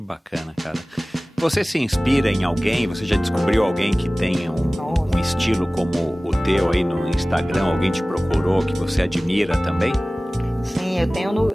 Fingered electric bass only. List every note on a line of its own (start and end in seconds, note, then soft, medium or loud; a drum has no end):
1.93 3.09 G1 medium
3.13 3.45 F2 medium
3.78 muted fingered electric bass stroke soft
3.93 4.25 A#1 medium
4.34 muted fingered electric bass stroke soft
4.57 4.70 C2 medium
4.96 5.10 G1 medium
5.13 6.30 F1 medium
6.33 6.65 C2 medium
6.97 muted fingered electric bass stroke soft
7.14 7.46 F1 medium
7.53 7.85 F#1 medium
8.17 8.30 F1 medium
8.34 9.50 G1 medium
9.54 9.86 F2 medium
10.17 muted fingered electric bass stroke soft
10.34 10.66 A#1 medium
10.75 muted fingered electric bass stroke soft
10.98 11.11 C2 medium
11.38 11.50 G1 medium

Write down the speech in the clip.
bacana, cara. Você se inspira em alguém? Você já descobriu alguém que tenha um, um, estilo como o teu aí no Instagram? Alguém te procurou que você admira também? Sim, eu tenho no,